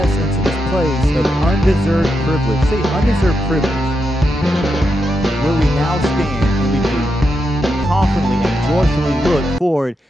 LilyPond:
<<
  \new Staff \with { instrumentName = "Lead electric guitar" } { \time 4/4 \key c \major \tempo 4 = 150 r1 | r1 | r1 | r8 d''4. b'8 a'8 g'8 g'8~ |
g'4. r2 a''8 | g''8 a''8 g''8 e''8 d''8 e''8 d''8 b'8 | }
  \new Staff \with { instrumentName = "Distorted electric guitar" } { \clef bass \time 4/4 \key c \major g,4 c4. d4 g,8 | g,4 c4. d4 g,8 | g,4 c4. d8 f8 d8 | g,4 bes,4 d4 c8 g,8 |
g,4 bes,4 d4 c8 g,8 | g,4 bes,4 d4 f,4 | }
  \new Staff \with { instrumentName = "Fingered electric bass" } { \clef bass \time 4/4 \key c \major g,,4 c,4. d,4 g,,8 | g,,4 c,4. d,4 g,,8 | g,,4 c,4. d,8 f,8 d,8 | g,,4 bes,,4 d,4 c,8 g,,8 |
g,,4 bes,,4 d,4 c,8 g,,8 | g,,4 bes,,4 d,4 f,,4 | }
  \new DrumStaff \with { instrumentName = "Drums" } \drummode { \time 4/4 <hho bd>4 <hho sn>4 hho8 bd8 <hho sn>8 bd8 | <hho bd>4 <hho sn>4 hho8 bd8 <hho sn>8 bd8 | <hho bd>4 <hho sn>4 hho8 bd8 sn16 sn16 sn16 sn16 | <hho bd>8 hho8 <hho sn>8 hho8 <hho bd>8 hho8 <hho sn>8 hho8 |
<hho bd>8 hho8 <hho sn>8 hho8 <hho bd>8 hho8 <hho sn>8 hho8 | <hho bd>8 hho8 <hho sn>8 hho8 <hho bd>8 hho8 <hho sn>8 hho8 | }
>>